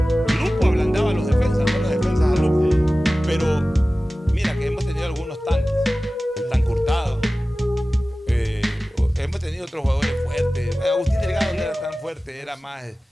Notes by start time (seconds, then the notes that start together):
Already playing: A1 A2 E3 A3 B3 E4 B4
0.09 closed hi-hat
0.24 A1 E3 A4, tambourine
0.28 snare, closed hi-hat
0.45 snare, closed hi-hat
0.59 G#1 G#2 F#3 B3 D#4 F#4, kick, closed hi-hat
0.64 G#4
0.96 G#2 G#4, closed hi-hat
1.31 G#1 B3 B4, kick, closed hi-hat
1.65 F#3, snare, closed hi-hat, tambourine
2.01 G#1 B3 F#4, closed hi-hat
2.18 kick
2.34 D#2 D#3 F#3 A#3 D#4, closed hi-hat
2.39 A#4
2.71 D#2 D#4, kick, closed hi-hat
2.88 closed hi-hat
3.05 D#2 F#3, snare, closed hi-hat, tambourine
3.24 closed hi-hat
3.40 F#1 A#3, closed hi-hat
3.75 G#1, kick, closed hi-hat
4.10 closed hi-hat
4.27 G#1, kick, closed hi-hat
4.44 A#1 G#4, snare, closed hi-hat
4.80 B1, closed hi-hat
4.99 closed hi-hat
5.16 A#4, closed hi-hat
5.50 G#1 C#5, kick, closed hi-hat
5.67 closed hi-hat
5.86 B4, snare, closed hi-hat
6.03 snare, closed hi-hat
6.20 closed hi-hat
6.37 closed hi-hat
6.54 G#1 A#4, kick, closed hi-hat
6.88 kick, closed hi-hat
7.05 G#1, closed hi-hat
7.23 A#1 G#4, snare, closed hi-hat
7.59 B1, closed hi-hat
7.77 closed hi-hat
7.93 kick, closed hi-hat
8.29 G#1, kick, closed hi-hat
8.45 closed hi-hat
8.63 snare, closed hi-hat
8.80 snare, closed hi-hat
8.97 E1, kick, closed hi-hat
9.16 closed hi-hat
9.33 closed hi-hat
9.67 closed hi-hat
9.84 E1, kick, closed hi-hat
10.02 E1 B4, snare, closed hi-hat
10.37 F#1, closed hi-hat
10.55 closed hi-hat
10.72 C#5, closed hi-hat
11.06 E1 E5, kick, closed hi-hat
11.23 closed hi-hat
11.41 D#5, snare, closed hi-hat
11.58 snare, closed hi-hat
11.74 closed hi-hat
11.92 closed hi-hat